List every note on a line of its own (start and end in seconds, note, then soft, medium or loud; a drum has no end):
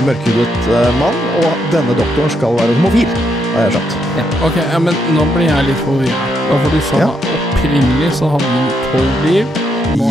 0.00 0.22 G2 medium
0.00 0.21 D3 medium
0.00 0.26 D4 medium
0.00 0.26 G4 medium
0.00 0.26 A#4 medium
0.26 0.83 A#2 medium
0.26 0.84 F3 loud
0.26 1.40 A#3 medium
0.26 0.84 A#3 loud
0.26 1.40 F4 medium
0.26 1.41 A#4 medium
0.26 snare loud
0.26 ride loud
0.55 kick medium
0.55 ride medium
0.84 1.41 A#2 loud
0.84 1.42 F3 loud
0.84 1.43 A#3 loud
0.84 kick medium
0.84 ride loud
1.12 ride medium
1.42 1.98 G2 medium
1.42 1.99 D3 loud
1.42 2.00 G3 medium
1.42 2.57 D4 medium
1.42 2.57 G4 medium
1.42 2.58 A#4 medium
1.42 snare loud
1.42 ride loud
1.71 ride medium
1.99 2.28 G2 loud
1.99 2.28 D3 loud
1.99 2.29 G3 loud
1.99 kick loud
1.99 ride medium
2.29 2.52 G2 medium
2.29 2.53 D3 medium
2.29 ride medium
2.58 3.15 A#2 medium
2.58 3.16 F3 medium
2.58 3.72 A#3 medium
2.58 3.16 A#3 loud
2.58 3.73 F4 medium
2.58 3.73 A#4 medium
2.58 snare loud
2.58 ride loud
2.74 snare soft
2.86 kick medium
2.86 ride medium
3.15 3.74 A#2 loud
3.15 3.74 F3 loud
3.15 3.74 A#3 loud
3.15 kick medium
3.15 ride medium
3.44 ride medium
3.73 4.31 G2 medium
3.73 4.32 D3 medium
3.73 4.33 G3 loud
3.73 4.89 D4 medium
3.73 4.89 G4 medium
3.73 4.89 A#4 medium
3.73 snare loud
3.73 ride medium
4.03 ride medium
4.31 4.61 G2 loud
4.31 4.61 D3 loud
4.31 4.61 G3 loud
4.31 kick loud
4.31 crash loud
4.62 4.86 G2 medium
4.62 4.86 D3 medium
4.62 ride medium
4.90 5.48 A#2 medium
4.90 5.48 F3 medium
4.90 5.48 A#3 medium
4.90 5.49 A#3 medium
4.90 5.50 F4 medium
4.90 5.50 A#4 medium
4.90 snare loud
4.90 ride loud
5.07 snare soft
5.19 kick medium
5.19 ride medium
5.48 5.78 G2 medium
5.48 5.78 D3 loud
5.48 5.79 G3 loud
5.48 6.09 D4 medium
5.48 6.07 G4 medium
5.48 kick medium
5.48 ride loud
5.53 6.09 A#4 medium
5.78 6.02 G2 medium
5.78 6.02 D3 medium
5.78 ride medium
6.06 6.65 C3 medium
6.06 6.65 G3 medium
6.06 6.66 C4 medium
6.06 6.66 G4 medium
6.06 6.66 C5 medium
6.06 snare loud
6.06 ride loud
6.11 6.66 C4 loud
6.35 ride medium
6.65 6.94 G2 loud
6.65 6.94 D3 loud
6.65 6.95 G3 loud
6.65 7.24 D4 medium
6.65 7.24 G4 medium
6.65 7.23 A#4 medium
6.65 kick loud
6.65 ride loud
6.94 7.19 G2 medium
6.94 7.19 D3 medium
6.94 snare soft
6.94 ride medium
7.22 7.81 A#2 medium
7.22 7.83 A#3 medium
7.22 7.82 A#3 loud
7.22 7.82 F4 medium
7.22 7.81 A#4 medium
7.22 snare loud
7.22 ride medium
7.26 7.82 F3 medium
7.39 snare soft
7.52 kick medium
7.52 ride medium
7.81 8.09 G2 loud
7.81 8.09 D3 loud
7.81 8.11 G3 loud
7.81 8.40 D4 medium
7.81 8.39 G4 medium
7.81 8.40 A#4 medium
7.81 kick medium
7.81 ride loud
8.10 8.33 G2 medium
8.10 8.34 D3 medium
8.10 ride medium
8.39 8.96 C3 medium
8.39 8.97 G3 medium
8.39 8.98 C4 medium
8.39 8.97 C4 loud
8.39 8.98 G4 medium
8.39 8.98 C5 medium
8.39 snare loud
8.39 ride loud
8.70 ride medium
8.96 9.25 G2 loud
8.96 9.25 D3 loud
8.96 9.26 G3 loud
8.96 9.56 D4 medium
8.96 kick loud
8.96 crash loud
9.00 9.57 G4 medium
9.00 9.56 A#4 medium
9.27 9.50 G2 medium
9.27 9.50 D3 medium
9.27 ride medium
9.55 9.95 A#2 medium
9.55 9.95 F3 medium
9.55 9.95 A#3 medium
9.55 9.95 F4 medium
9.55 9.95 A#4 medium
9.55 snare loud
9.55 ride loud
9.72 snare soft
9.84 kick medium
9.84 ride medium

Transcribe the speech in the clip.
mørkhudet eh, mann. Og denne doktoren skal være homofil, har jeg skjønt. Ok, ja, men nå blir jeg litt forvirra. For du sa Ja. opprinnelig så hadde den tolv liv, og nå